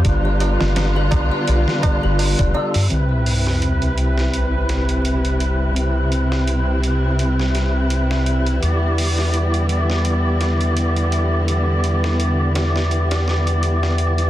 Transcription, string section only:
Already playing: G3
0.05 D3 B3 F4
2.90 C3 G3 E4 B4
5.76 C4
8.62 D3 B3

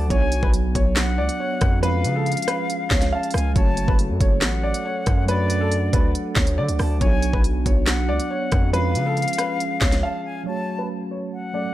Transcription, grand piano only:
0.10 C#5
0.43 B4
0.75 C#5
1.18 D5
1.40 C#5
1.83 B4
2.16 A4
2.48 B4
2.91 C#5
3.12 F5
3.56 C#5
3.88 B4
4.21 C#5
4.63 D5
4.85 C#5
5.29 B4
5.61 A4
5.93 B4
6.37 C#5
6.58 D5
7.01 C#5
7.33 B4
7.66 C#5
8.09 D5
8.31 C#5
8.73 B4
9.06 A4
9.38 B4
9.81 C#5
10.03 F5
10.46 C#5
10.79 B4
11.11 C#5
11.54 D5

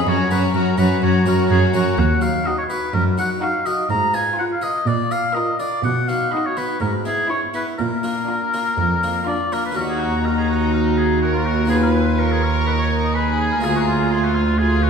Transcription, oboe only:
0.08 C#5
0.31 B4
0.55 A#4
0.78 B4
1.03 C#5
1.28 A#4
1.51 G#4
1.75 F#4
1.99 F#5
2.22 F5
2.46 D#5
2.58 C#5
2.69 B4
2.94 A#4
3.19 F#5
3.42 F5
3.66 D#5
3.90 A#5
4.15 G#5
4.39 F#5
4.52 F5
4.63 D#5
4.87 D5
5.12 F5
5.34 D#5
5.59 D5
5.84 F#5
6.08 F5
6.32 D#5
6.46 C#5
6.58 B4
6.81 A#4
7.06 G#4
7.30 C#5
7.55 B4
7.79 A#4
9.27 D5
9.53 A#4
9.65 B4
9.76 A#4
9.89 G#4
10.00 F#4
10.25 A#4
10.38 G#4
10.49 F#4
10.74 A#4
10.97 G#4
11.21 F#4
11.34 F4
11.46 F#4
11.70 G#4
11.83 A#4
11.94 B4
12.19 A#4
12.31 G#4
12.43 A#4
12.67 B4
12.79 C#5
13.04 D#5
13.15 B4
13.39 G#4
13.52 A#4
13.64 G#4
13.76 F#4
13.87 F4
14.11 G#4
14.24 F#4
14.35 F4
14.59 G#4
14.82 F#4

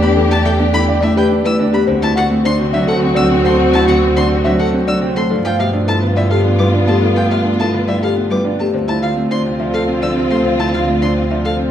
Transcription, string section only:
Already playing: D4 G4
1.88 C4 F#4
5.31 B3 F4
8.74 C4 F4

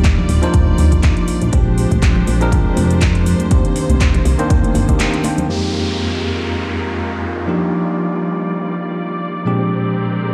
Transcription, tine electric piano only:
Already playing: F3 A#3 D4 D#4 G4
0.42 F3 A#3 D4 D#4 C5
1.53 F3 G#3 C4 D4 G4
2.40 F3 G#3 C4 D4 A#4
3.50 D#3 A#3 C4 D4 G4
4.39 D#3 A#3 C4 D4 C5
4.88 D#3 A#3 C4 D4 G4
5.24 D#3 A#3 C4 D4 C5
5.48 F2 G#3 A#3 C4 D#4 G4
7.47 F3 A#3 D4 D#4 G4
9.45 A#2 F3 G#3 C4 D4 G4

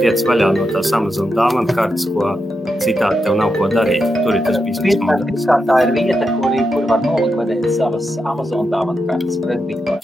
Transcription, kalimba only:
Already playing: F4
0.09 A3
0.25 F4
0.40 D#3 A#4
0.71 A#4
0.86 D#3
1.16 D#3 G4
1.31 F4
1.62 F3
1.91 C4
2.07 A4
2.21 G3 D5
2.50 D5
2.65 G3
2.96 G3 A#4
3.11 D#4
3.41 D#3
3.57 G4
3.71 A#3
3.86 G4
4.01 A#3 F5
4.32 F5
4.46 A#3
4.77 A#3 D5
4.93 D4
5.22 D3
5.36 F4
5.51 A3
5.67 F4
5.83 A#3 F5
6.12 F5
6.27 A#3
6.57 A#3 D5
6.72 D4
7.02 D3
7.17 F4
7.32 A3
7.47 F4
7.63 D#3 A#4
7.93 A#4
8.08 D#3
8.38 D#3 G4
8.53 F4
8.82 F3
8.97 A4
9.12 C4
9.28 A4
9.43 G3 D5
9.73 D5
9.88 G3

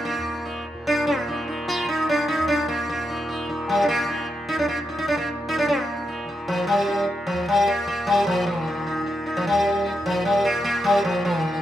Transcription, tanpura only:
Already playing: D#2 A#2 D#3
0.18 D#2
0.74 A#2
1.28 D#3
1.83 D#3
2.38 D#2
2.93 A#2
3.48 D#3
4.02 D#3
4.56 D#2
5.11 A#2
5.68 A#2
6.24 D#3
6.78 D#3
7.32 D#2
7.86 A#2
8.41 D#3
8.95 D#3
9.50 D#2
10.02 A#2
10.57 D#3
11.09 D#3

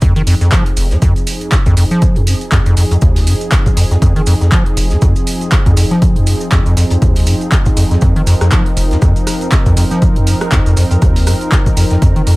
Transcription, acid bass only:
0.02 F2
0.16 D#3
0.27 F2
0.41 F2
0.52 F3
0.77 F1
0.91 F2
1.02 F2
1.66 F2
1.77 F2
1.91 F3
2.16 F2
2.27 F#2
2.52 F2
2.66 F2
2.77 F2
2.91 F2
3.02 D#2
3.27 F#2
3.77 F2
3.91 F2
4.02 F2
4.16 D#3
4.27 F2
4.41 F2
4.52 F3
4.77 F1
4.91 F2
5.02 F2
5.66 F2
5.77 F2
5.91 F3
6.16 F2
6.27 F#2
6.52 F2
6.66 F2
6.77 F2
6.91 F2
7.02 D#2
7.27 F#2
7.77 F2
7.91 F2
8.02 F2
8.16 D#3
8.27 F2
8.41 F2
8.52 F3
8.77 F1
8.91 F2
9.02 F2
9.66 F2
9.77 F2
9.91 F3
10.16 F2
10.27 F#2
10.52 F2
10.66 F2
10.77 F2
10.91 F2
11.02 D#2
11.27 F#2
11.77 F2
11.91 F2
12.02 F2
12.16 D#3
12.27 F2

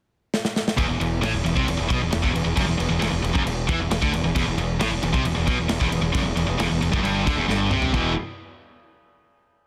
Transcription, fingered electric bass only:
0.79 E1
0.89 E1
1.00 E1
1.23 A1
1.34 E1
1.45 E1
1.57 C2
1.67 E1
1.79 E1
1.90 B1
2.02 E1
2.14 E1
2.24 E1
2.35 E1
2.45 E1
2.57 F#1
2.68 E1
2.80 E1
2.90 E1
3.02 E1
3.13 E1
3.23 E1
3.35 F#1
3.46 E1
3.69 E2
3.80 E1
3.91 E1
4.03 D2
4.13 E1
4.24 E1
4.36 E1
4.47 E1
4.57 E1
4.81 A1
4.91 E1
5.02 E1
5.14 C2
5.25 E1
5.37 E1
5.48 B1
5.59 E1
5.70 E1
5.81 E1
5.92 E1
6.01 E1
6.15 F#1
6.25 E1
6.37 E1
6.48 E1
6.60 E1
6.72 E1
6.83 E1
6.93 F#1
7.04 G1
7.27 D2
7.36 E1
7.48 G1
7.70 C2
7.94 E1

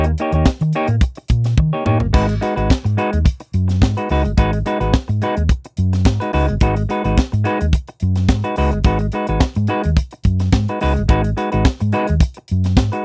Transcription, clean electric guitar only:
Already playing: A#3
0.07 muted clean electric guitar stroke
0.20 A#3 D#4 G4 C#5
0.34 A#3 D#4 G4 C#5
0.62 muted clean electric guitar stroke
0.75 A#3 D#4 G4 C#5
0.89 muted clean electric guitar stroke
1.02 muted clean electric guitar stroke
1.17 muted clean electric guitar stroke
1.46 muted clean electric guitar stroke
1.58 muted clean electric guitar stroke
1.73 A#3 D#4 G4 C#5
1.85 A#3 D#4 G4 C#5
2.01 muted clean electric guitar stroke
2.13 G#3 D#4 F#4 B4
2.29 muted clean electric guitar stroke
2.41 G#3 D#4 F#4 B4
2.56 G#3 D#4 F#4 B4
2.85 muted clean electric guitar stroke
2.97 G#3 D#4 F#4 B4
3.13 muted clean electric guitar stroke
3.25 muted clean electric guitar stroke
3.40 muted clean electric guitar stroke
3.68 muted clean electric guitar stroke
3.82 muted clean electric guitar stroke
3.97 G#3 D#4 F#4 B4
4.11 G#3 D#4 F#4 B4
4.25 muted clean electric guitar stroke
4.37 G#3 D#4 F#4 B4
4.53 muted clean electric guitar stroke
4.66 G#3 D#4 F#4 B4
4.80 G#3 D#4 F#4 B4
5.08 muted clean electric guitar stroke
5.22 G#3 D#4 F#4 B4
5.37 muted clean electric guitar stroke
5.51 muted clean electric guitar stroke
5.66 muted clean electric guitar stroke
5.93 muted clean electric guitar stroke
6.06 muted clean electric guitar stroke
6.20 G#3 D#4 F#4 B4
6.33 G#3 D#4 F#4 B4
6.48 muted clean electric guitar stroke
6.62 G#3 D#4 F#4 B4
6.77 muted clean electric guitar stroke
6.89 G#3 D#4 F#4 B4
7.04 G#3 D#4 F#4 B4
7.32 muted clean electric guitar stroke
7.44 G#3 D#4 F#4 B4
7.61 muted clean electric guitar stroke
7.74 muted clean electric guitar stroke
7.89 muted clean electric guitar stroke
8.16 muted clean electric guitar stroke
8.29 muted clean electric guitar stroke
8.44 G#3 D#4 F#4 B4
8.57 G#3 D#4 F#4 B4
8.73 muted clean electric guitar stroke
8.85 G#3 D#4 F#4 B4
9.01 muted clean electric guitar stroke
9.13 G#3 D#4 F#4 B4
9.29 G#3 D#4 F#4 B4
9.56 muted clean electric guitar stroke
9.68 G#3 D#4 F#4 B4
9.84 muted clean electric guitar stroke
9.97 muted clean electric guitar stroke
10.13 muted clean electric guitar stroke
10.40 muted clean electric guitar stroke
10.54 muted clean electric guitar stroke
10.69 G#3 D#4 F#4 B4
10.81 G#3 D#4 F#4 B4
10.95 muted clean electric guitar stroke
11.09 G#3 D#4 F#4 B4
11.24 muted clean electric guitar stroke
11.37 G#3 D#4 F#4 B4
11.52 G#3 D#4 F#4 B4
11.80 muted clean electric guitar stroke
11.93 G#3 D#4 F#4 B4
12.09 muted clean electric guitar stroke
12.22 muted clean electric guitar stroke
12.37 muted clean electric guitar stroke
12.66 muted clean electric guitar stroke
12.78 muted clean electric guitar stroke
12.92 G#3 D#4 F#4 B4

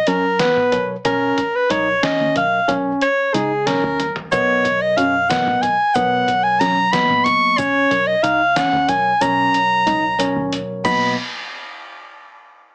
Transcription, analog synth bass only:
0.07 F#2
0.56 A#1
1.05 B1
1.70 C#2
2.20 D#2
2.69 B1
3.34 C#2
3.83 D#2
4.32 B1
4.98 F#2
5.47 A#1
5.96 B1
6.60 F#2
7.09 A#1
7.59 B1
8.23 C#2
8.73 D#2
9.21 B1
9.87 C#2
10.36 D#2
10.85 B1

